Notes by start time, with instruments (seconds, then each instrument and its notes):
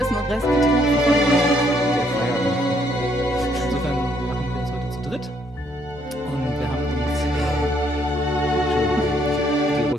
Already playing: double bass section G1, sub bass G1, violin section A#4 G5, viola section C5, harp C5 A#5 C6
0.42 double bass section B1, sub bass B1, cello section D4, french horn section F#4 B4, viola section B4, violin section B4 D5 F#5 B6 C7, harp E5 E6
0.85 viola section A4
1.29 viola section G#4
1.71 viola section F#4
2.13 cello section C#4, viola section E4, violin section C#5
2.57 viola section D3
3.00 cello section C#4, viola section F#4, french horn section F#4 B4, violin section C#5
3.29 violin section C#7
3.43 harp A6
3.86 cello section B3, violin section B4
5.56 sub bass D2, double bass section D2, french horn section D4 A4, violin section A4 F#5, harp A6
5.99 cello section C4, violin section C5
6.42 cello section D4, viola section A4, violin section D5
6.86 viola section A#3
7.29 viola section A4
7.72 harp F#5 F#6
8.14 cello section F#4, viola section A4, violin section F#5
8.99 cello section D4, viola section F#4, violin section D5
9.42 viola section G4
9.85 viola section A4